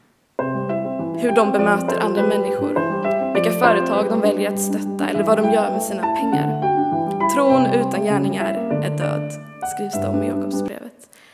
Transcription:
0.39 C3 C5
0.54 G3
0.69 E4 E5
0.84 C4
0.99 E3
1.14 E4
1.28 G4 G5
1.45 C4
1.59 F3 D5
1.74 C4
1.88 A4 C5
2.03 F4
2.17 G3 B4
2.32 G3
2.47 G4
2.61 D4
2.76 E3 C5
2.90 G3
3.04 G4 E5
3.20 C4
3.35 F3 D5
3.50 A3
3.64 F4 C5
3.79 C4
3.93 G3 B4
4.09 G3
4.24 D4
4.39 G3
4.54 G3
4.70 D4
4.85 G3
5.00 D4
5.14 E3 E5
5.29 G3
5.43 E4 G5
5.59 B3
5.74 A3
5.88 A3
6.03 E4 A5
6.19 C#4
6.32 D3 F#5
6.48 A3
6.62 F#4 G5
6.77 D4
6.91 E3
7.06 G3
7.20 E4 B5
7.36 B3
7.50 C3 G5
7.65 G3
7.79 C4
7.94 A3
8.09 C#3
8.24 G3
8.40 E4 E5
8.56 A#3
8.70 D3 A3 D4 D5
9.01 D5
9.62 F#5
9.93 G2 E5
10.13 G3 B3 D4
10.33 G3 B3 D4
10.53 G3 B3 D4

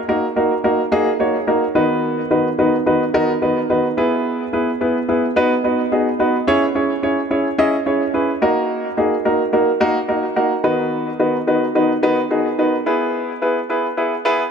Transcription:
0.08 A#3 D#4 F#4 A#4
0.36 A#3 D#4 F#4 A#4
0.64 A#3 D#4 F#4 A#4
0.92 A#3 D#4 F#4 G#4
1.20 A#3 D#4 F#4 C#5
1.47 A#3 D#4 F#4 A#4
1.75 D#3 B3 D#4 F#4 B4
2.31 D#3 B3 D#4 F#4 B4
2.58 D#3 B3 D#4 F#4 B4
2.86 D#3 B3 D#4 F#4 B4
3.14 D#3 B3 D#4 F#4 A#4
3.42 D#3 B3 D#4 F#4 B4
3.70 D#3 B3 D#4 F#4 B4
3.97 B3 E4 G#4 B4
4.53 B3 E4 G#4 B4
4.81 B3 E4 G#4 B4
5.09 B3 E4 G#4 B4
5.36 B3 D#4 F#4 B4
5.64 B3 D#4 F#4 B4
5.92 B3 D#4 F#4 G#4
6.19 B3 D#4 F#4 B4
6.47 C#4 E4 G#4 C#5
6.75 C#4 E4 G#4 C#5
7.03 C#4 E4 G#4 C#5
7.31 C#4 E4 G#4 C#5
7.58 C#4 E4 G#4 D#5
7.86 C#4 E4 G#4 C#5
8.14 C#4 E4 G#4 B4
8.42 A#3 D#4 F#4 A#4
8.97 A#3 D#4 F#4 G#4
9.25 A#3 D#4 F#4 A#4
9.53 A#3 D#4 F#4 A#4
9.80 A#3 D#4 F#4 A#4
10.08 A#3 D#4 F#4 A#4
10.36 A#3 D#4 F#4 A#4 F#5
10.64 D#3 B3 D#4 F#4 B4 B5
11.19 D#3 B3 D#4 F#4 B4
11.47 D#3 B3 D#4 F#4 B4
11.75 D#3 B3 D#4 F#4 B4
12.03 D#3 B3 D#4 F#4 B4
12.30 D#3 B3 D#4 F#4 G#4
12.58 D#3 B3 D#4 F#4 B4
12.86 B3 E4 G#4 B4
13.42 B3 E4 G#4 B4
13.69 B3 E4 G#4 B4
13.97 B3 E4 G#4 B4
14.25 B3 E4 G#4 B4

